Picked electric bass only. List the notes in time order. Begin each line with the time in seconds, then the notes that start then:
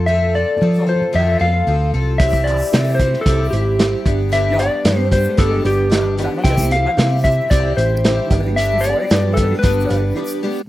Already playing: F2
0.62 F3
1.15 F2
1.41 F2
1.67 D2
1.94 C2
2.20 C2
2.73 C3
3.26 C2
3.53 G#1
4.06 G1
4.85 G2
5.38 G1
5.65 G1
6.45 C2
6.98 C3
7.51 C2
7.77 A1
8.31 G1
9.11 G2
9.64 G1
9.91 G1